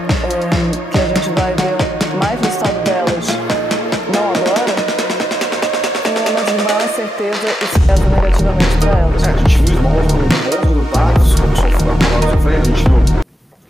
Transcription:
Already playing: F3 F4 A#4 C#5 D#5 A#5, riser
0.09 kick, snare
0.31 closed hi-hat
0.42 closed hi-hat
0.52 kick, snare
0.73 closed hi-hat
0.94 D#3 D#4 F#4 D#5, kick, snare
1.16 snare, closed hi-hat
1.37 kick, snare
1.58 F#4 F#5, snare, closed hi-hat
1.79 D#4 D#5, kick, snare
2.01 snare, closed hi-hat
2.22 kick, snare
2.43 F#4 F#5, snare, closed hi-hat
2.65 A#2 A#3 D#4 F4 D#5, kick, snare
2.86 snare, closed hi-hat
3.07 kick, snare
3.28 F4 F5, snare, closed hi-hat
3.50 D#4 D#5, kick, snare
3.71 snare, closed hi-hat
3.92 kick, snare
4.14 F4 F5, snare, closed hi-hat
4.35 F#3 D#4 F#4 A#4 D#5, kick, snare
4.46 snare
4.56 snare, closed hi-hat
4.67 snare
4.77 D#4 D#5, kick, snare
4.88 snare
4.99 snare, closed hi-hat
5.10 snare
5.20 D#4 D#5, kick, snare
5.31 snare
5.41 snare, closed hi-hat
5.52 snare
5.62 D#4 D#5, kick, snare
5.73 snare
5.84 snare, closed hi-hat
5.95 snare
6.05 F3 D#4 F4 D#5, kick, snare
6.16 snare
6.26 D#4 D#5, snare, closed hi-hat
6.37 snare
6.48 D#4 D#5, kick, snare
6.59 snare
6.69 D#4 D#5, snare, closed hi-hat
6.80 snare
7.33 snare
7.47 snare
7.61 snare
7.75 D#1 D#4 F#4 A#4, kick, crash, sub drop
7.97 closed hi-hat
8.18 F1
8.39 D#1, closed hi-hat
8.60 snare
8.82 D#4 A#4 D#5, closed hi-hat
8.93 kick
9.24 D#1, closed hi-hat
9.46 kick
9.67 D#1, closed hi-hat
10.09 closed hi-hat
10.31 snare
10.52 D#4 A#4 D#5, closed hi-hat
10.63 kick
10.94 A#1, closed hi-hat
11.16 D#1, kick
11.37 closed hi-hat
11.58 F1
11.80 D#1, closed hi-hat
12.01 snare
12.22 D#4 A#4 D#5, closed hi-hat
12.33 kick
12.65 D#1, closed hi-hat
12.86 kick
13.07 D#1, closed hi-hat

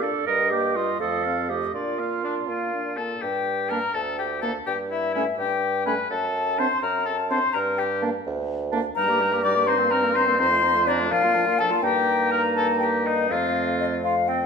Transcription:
Already playing: D5
0.02 D4 A4 D5
0.26 G2 G3 A#4 D#5
0.50 A#3 G4 G5
0.75 G3 F4 D#5
1.00 F2 A3 A4 D#5 F5
1.24 C4 F5
1.49 A3 G4 D#5
1.74 A#2 D4 F4 D5
1.99 A#3 F5
2.23 D4 D5
2.48 A#2 A#3 F4 F5
2.74 D4
2.96 A#3 A4 A5
3.22 G2 G4 G5
3.69 A#3 D4 A#4 A#5
3.94 D2 A4 A5
4.18 G4 G5
4.42 A#3 D4 A4 A5
4.66 G2 G4 G5
4.90 E4 E5
5.14 A3 C#4 E4 E5
5.37 G2 G4 G5
5.86 A3 C#4 B4 B5
6.10 F#2 A4 A5
6.59 C4 D4 C5 C6
6.82 F#2 A#4 A#5
7.05 A4 A5
7.30 C4 D4 C5 C6
7.53 G2 A#4 A#5
7.78 G4 G5
8.02 A#3 D4
8.26 D2
8.72 A#3 D4
8.95 G2 G3 D#4 A#4 A#5
9.09 A#3 G4
9.21 G3 D#4
9.32 A#3 G4
9.42 G3 D#4 D5 D6
9.55 A#3 G4
9.67 C4 D#4 C5 C6
9.79 A#3 C4
9.91 C4 D#4 A#4 A#5
10.03 A#3 C4
10.14 C4 D#4 C5 C6
10.26 A#3 C4
10.38 F2 C4 D#4 C5 C6
10.50 A3 F4
10.63 C4 D#4
10.74 A3 F4
10.87 C4 D4 D#4 D5
10.99 A3 F4
11.10 A#2 F3 D4 F4 F5
11.23 A#3 F4
11.34 F3 D4
11.46 A#3 F4
11.58 F3 D4 A4 A5
11.70 A#3 F4
11.83 G2 A#3 D#4 G4 G5
12.31 A#4 A#5
12.56 A4 A5
12.79 G4 G5
13.05 D#4 D#5
13.29 F2 A3 C4 F4 F5
13.80 D#5
14.04 F4 F5
14.28 C4 G5

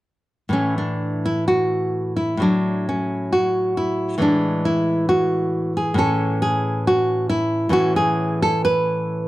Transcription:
0.49 A2 E3 A3 C#4
0.78 D4
1.26 E4
1.48 F#4
2.16 E4
2.37 A2 F#3 A3
2.42 D4
2.89 C#4
3.33 F#4
3.77 E4
4.18 A2 E3 G#3
4.22 D4
4.65 E4
5.09 F#4
5.77 G#4
5.94 A2 E3 C#4
5.99 A4
6.42 G#4
6.87 F#4
7.29 E4
7.69 A2 E3 C#4 F#4
7.96 G#4
8.42 A4
8.65 B4

